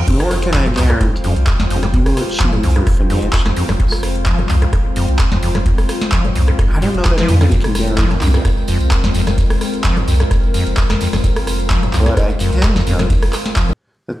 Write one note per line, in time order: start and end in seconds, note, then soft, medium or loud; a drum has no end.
0.00 13.73 F4 medium
0.00 13.73 C5 medium
0.00 13.73 G5 medium
0.08 0.59 F1 loud
0.08 0.12 F2 medium
0.08 13.73 G#3 medium
0.08 13.73 C4 medium
0.08 7.50 F4 loud
0.08 kick loud
0.08 closed hi-hat medium
0.08 crash loud
0.20 cross-stick medium
0.20 open hi-hat medium
0.31 cross-stick medium
0.31 open hi-hat loud
0.43 closed hi-hat medium
0.54 0.68 F3 loud
0.54 kick loud
0.54 clap loud
0.54 closed hi-hat medium
0.67 0.73 F2 medium
0.67 cross-stick soft
0.67 closed hi-hat soft
0.67 low conga medium
0.77 0.92 C2 loud
0.77 0.84 F2 medium
0.77 clap medium
0.77 open hi-hat loud
0.90 0.93 G2 medium
0.90 cross-stick medium
0.90 closed hi-hat medium
1.01 1.16 F1 medium
1.01 1.05 G#2 medium
1.01 kick loud
1.01 cross-stick medium
1.01 closed hi-hat medium
1.24 1.32 D#1 loud
1.24 1.34 F2 medium
1.24 open hi-hat loud
1.36 1.43 C2 medium
1.36 closed hi-hat medium
1.47 kick loud
1.47 cross-stick soft
1.47 clap loud
1.47 closed hi-hat medium
1.60 1.66 F2 medium
1.60 snare medium
1.60 low conga medium
1.70 1.98 F1 medium
1.70 1.77 F2 medium
1.70 open hi-hat loud
1.83 1.86 G2 medium
1.83 cross-stick medium
1.83 snare soft
1.83 closed hi-hat medium
1.83 low conga medium
1.94 1.98 F2 medium
1.94 kick loud
1.94 closed hi-hat medium
2.06 2.13 F1 medium
2.06 cross-stick medium
2.06 open hi-hat medium
2.17 cross-stick medium
2.17 open hi-hat loud
2.29 closed hi-hat medium
2.40 2.54 F3 loud
2.40 kick loud
2.40 clap loud
2.40 closed hi-hat medium
2.53 2.59 F2 medium
2.53 cross-stick soft
2.53 closed hi-hat soft
2.53 low conga loud
2.63 2.78 C2 loud
2.63 2.70 F2 medium
2.63 open hi-hat loud
2.76 2.79 G2 medium
2.76 cross-stick medium
2.76 closed hi-hat medium
2.87 2.91 G#2 medium
2.87 kick loud
2.87 cross-stick medium
2.87 closed hi-hat medium
2.99 3.13 F1 medium
3.10 3.20 F2 medium
3.10 open hi-hat loud
3.22 3.29 F1 loud
3.22 closed hi-hat medium
3.33 kick loud
3.33 cross-stick soft
3.33 clap loud
3.33 closed hi-hat medium
3.46 3.52 D#1 medium
3.46 3.52 F2 medium
3.46 cross-stick medium
3.46 snare medium
3.56 3.63 F2 medium
3.56 open hi-hat loud
3.69 3.76 F1 medium
3.69 3.72 G2 medium
3.69 cross-stick medium
3.69 snare soft
3.69 open hi-hat medium
3.69 low conga medium
3.80 4.31 F1 loud
3.80 3.84 F2 medium
3.80 kick loud
3.80 closed hi-hat medium
3.92 cross-stick medium
3.92 open hi-hat medium
4.03 cross-stick medium
4.03 open hi-hat loud
4.15 closed hi-hat medium
4.26 4.40 F3 loud
4.26 kick loud
4.26 clap loud
4.26 closed hi-hat medium
4.39 4.45 F2 medium
4.39 cross-stick soft
4.39 closed hi-hat soft
4.39 low conga medium
4.49 4.64 C2 loud
4.49 4.56 F2 medium
4.49 clap medium
4.49 open hi-hat loud
4.62 4.65 G2 medium
4.62 cross-stick medium
4.62 closed hi-hat soft
4.73 4.88 F1 medium
4.73 4.77 G#2 medium
4.73 kick loud
4.73 cross-stick medium
4.73 closed hi-hat medium
4.96 5.04 D#1 loud
4.96 5.06 F2 medium
4.96 open hi-hat loud
5.08 5.15 C2 medium
5.08 closed hi-hat medium
5.19 kick loud
5.19 cross-stick soft
5.19 clap loud
5.19 closed hi-hat medium
5.32 5.38 F2 medium
5.32 snare medium
5.32 low conga loud
5.43 5.71 F1 medium
5.43 5.49 F2 medium
5.43 open hi-hat loud
5.55 5.59 G2 medium
5.55 cross-stick medium
5.55 snare soft
5.55 closed hi-hat soft
5.55 low conga medium
5.66 5.70 F2 medium
5.66 kick loud
5.66 closed hi-hat medium
5.78 5.85 F1 medium
5.78 cross-stick medium
5.78 open hi-hat medium
5.89 cross-stick medium
5.89 open hi-hat loud
6.01 snare medium
6.01 closed hi-hat soft
6.12 6.26 F3 loud
6.12 kick loud
6.12 clap loud
6.12 closed hi-hat medium
6.25 6.31 F2 medium
6.25 cross-stick soft
6.25 closed hi-hat soft
6.25 low conga medium
6.36 6.50 C2 loud
6.36 6.42 F2 medium
6.36 open hi-hat loud
6.48 6.52 G2 medium
6.48 cross-stick medium
6.48 closed hi-hat soft
6.59 6.63 G#2 medium
6.59 kick loud
6.59 cross-stick medium
6.59 closed hi-hat medium
6.71 6.85 F1 medium
6.82 6.89 G#2 medium
6.82 open hi-hat loud
6.95 7.01 F1 loud
6.95 closed hi-hat medium
7.05 kick loud
7.05 cross-stick soft
7.05 clap loud
7.05 closed hi-hat medium
7.18 7.30 F3 loud
7.18 cross-stick medium
7.18 snare medium
7.29 7.43 F2 medium
7.29 7.39 G2 medium
7.29 open hi-hat loud
7.41 7.47 F2 medium
7.41 cross-stick medium
7.41 snare soft
7.41 open hi-hat medium
7.41 low conga medium
7.51 8.03 F1 loud
7.51 7.56 F2 medium
7.51 13.73 A#4 loud
7.51 kick loud
7.51 closed hi-hat medium
7.51 tambourine medium
7.64 cross-stick medium
7.64 open hi-hat medium
7.64 tambourine soft
7.75 cross-stick medium
7.75 open hi-hat loud
7.75 tambourine medium
7.87 closed hi-hat medium
7.87 tambourine soft
7.98 8.12 F3 loud
7.98 kick loud
7.98 clap loud
7.98 closed hi-hat medium
7.98 tambourine medium
8.11 8.17 F2 medium
8.11 cross-stick soft
8.11 closed hi-hat soft
8.11 tambourine soft
8.11 low conga medium
8.21 8.36 C2 loud
8.21 8.28 F2 medium
8.21 clap medium
8.21 open hi-hat loud
8.21 tambourine medium
8.34 8.38 G2 medium
8.34 cross-stick medium
8.34 closed hi-hat medium
8.34 tambourine soft
8.45 8.60 F1 medium
8.45 8.49 G#2 medium
8.45 kick loud
8.45 cross-stick medium
8.45 closed hi-hat medium
8.45 tambourine medium
8.57 tambourine soft
8.68 8.76 D#1 loud
8.68 8.78 F2 medium
8.68 open hi-hat loud
8.68 tambourine medium
8.80 8.87 C2 medium
8.80 closed hi-hat medium
8.80 tambourine soft
8.91 kick loud
8.91 cross-stick soft
8.91 clap loud
8.91 closed hi-hat medium
8.91 tambourine medium
9.04 9.10 F2 medium
9.04 snare medium
9.04 tambourine soft
9.04 low conga medium
9.14 9.43 F1 medium
9.14 9.21 F2 medium
9.14 open hi-hat loud
9.14 tambourine medium
9.27 9.31 G2 medium
9.27 cross-stick medium
9.27 snare soft
9.27 closed hi-hat soft
9.27 tambourine soft
9.27 low conga medium
9.38 9.42 F2 medium
9.38 kick loud
9.38 closed hi-hat medium
9.38 tambourine medium
9.50 9.57 F1 medium
9.50 cross-stick medium
9.50 open hi-hat medium
9.50 tambourine soft
9.61 cross-stick medium
9.61 open hi-hat loud
9.61 tambourine medium
9.74 closed hi-hat medium
9.74 tambourine soft
9.84 9.98 F3 loud
9.84 kick loud
9.84 clap loud
9.84 closed hi-hat medium
9.84 tambourine soft
9.97 10.03 F2 medium
9.97 cross-stick soft
9.97 closed hi-hat soft
9.97 tambourine soft
9.97 low conga medium
10.08 10.22 C2 loud
10.08 10.15 F2 medium
10.08 open hi-hat loud
10.08 tambourine medium
10.20 10.24 G2 medium
10.20 cross-stick medium
10.20 closed hi-hat medium
10.20 tambourine soft
10.31 10.35 G#2 medium
10.31 kick loud
10.31 cross-stick medium
10.31 closed hi-hat medium
10.31 tambourine soft
10.43 10.57 F1 medium
10.43 tambourine soft
10.54 10.64 F2 medium
10.54 open hi-hat loud
10.54 tambourine medium
10.66 10.73 F1 loud
10.66 closed hi-hat medium
10.66 tambourine soft
10.77 kick loud
10.77 cross-stick soft
10.77 clap loud
10.77 closed hi-hat medium
10.77 tambourine medium
10.90 10.97 D#1 medium
10.90 10.96 F2 medium
10.90 cross-stick medium
10.90 snare medium
11.01 11.08 F2 medium
11.01 open hi-hat loud
11.01 tambourine medium
11.13 11.20 F1 medium
11.13 11.17 G2 medium
11.13 cross-stick medium
11.13 snare soft
11.13 open hi-hat medium
11.13 tambourine soft
11.13 low conga medium
11.24 11.75 F1 loud
11.24 11.28 F2 medium
11.24 kick loud
11.24 closed hi-hat medium
11.24 tambourine medium
11.36 cross-stick medium
11.36 open hi-hat medium
11.47 cross-stick medium
11.47 open hi-hat loud
11.47 tambourine loud
11.60 closed hi-hat medium
11.60 tambourine soft
11.70 11.84 F3 loud
11.70 kick loud
11.70 clap loud
11.70 closed hi-hat medium
11.70 tambourine medium
11.83 11.89 F2 medium
11.83 cross-stick soft
11.83 closed hi-hat soft
11.83 tambourine soft
11.83 low conga medium
11.93 12.09 C2 loud
11.93 12.01 F2 medium
11.93 clap medium
11.93 open hi-hat loud
11.93 tambourine medium
12.06 12.10 G2 medium
12.06 cross-stick medium
12.06 closed hi-hat medium
12.06 tambourine soft
12.17 12.32 F1 medium
12.17 12.21 G#2 medium
12.17 kick loud
12.17 cross-stick medium
12.17 closed hi-hat medium
12.17 tambourine soft
12.30 tambourine soft
12.40 12.48 D#1 loud
12.40 12.50 F2 medium
12.40 open hi-hat loud
12.40 tambourine medium
12.53 12.59 C2 medium
12.53 closed hi-hat medium
12.53 tambourine soft
12.63 kick loud
12.63 cross-stick soft
12.63 clap loud
12.63 closed hi-hat medium
12.63 tambourine soft
12.76 12.82 F2 medium
12.76 snare medium
12.76 low conga medium
12.87 13.15 F1 medium
12.87 12.94 F2 medium
12.87 open hi-hat loud
12.87 tambourine medium
12.99 13.03 G2 medium
12.99 cross-stick medium
12.99 snare soft
12.99 closed hi-hat medium
12.99 tambourine soft
12.99 low conga medium
13.10 13.14 F2 medium
13.10 kick loud
13.10 closed hi-hat medium
13.10 tambourine soft
13.22 13.29 F1 medium
13.22 cross-stick medium
13.22 open hi-hat medium
13.33 cross-stick medium
13.33 clap medium
13.33 open hi-hat loud
13.33 tambourine loud
13.46 snare medium
13.46 closed hi-hat medium
13.46 tambourine soft
13.56 13.70 F3 loud
13.56 kick loud
13.56 clap loud
13.56 closed hi-hat medium
13.56 tambourine medium
13.69 13.73 F2 medium
13.69 cross-stick soft
13.69 closed hi-hat soft
13.69 tambourine soft
13.69 low conga medium